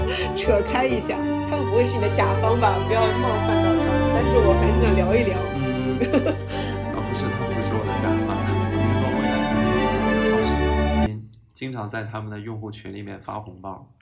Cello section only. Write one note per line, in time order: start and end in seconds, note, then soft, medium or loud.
0.22 0.30 D2 soft
0.45 0.53 D2 soft
0.68 0.76 D2 soft
0.90 0.98 D2 soft
1.12 3.72 G2 soft
3.76 4.17 F#2 medium
4.20 5.09 D2 medium
5.08 6.25 G2 soft
6.49 6.91 D4 medium
6.93 7.16 G4 medium
7.16 7.39 A4 medium
7.39 7.43 A#4 medium
7.50 7.58 G4 medium
7.72 7.76 A4 medium
7.83 8.04 G4 medium
8.04 8.26 E4 medium
8.27 8.69 F#4 medium
8.69 9.12 E4 medium
9.12 9.55 D4 medium
9.56 9.77 F#4 medium
9.77 9.99 G4 medium
9.99 10.44 A4 medium
10.44 11.01 F#4 medium
11.00 11.06 G4 medium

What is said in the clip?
扯开一下，他们不会是你的甲方吧？不要冒犯到他们。但是我很想聊一聊。嗯，啊，不是，他不是我的甲方。我听说未来的那个创始人李斌经常在他们的用户群里面发红包。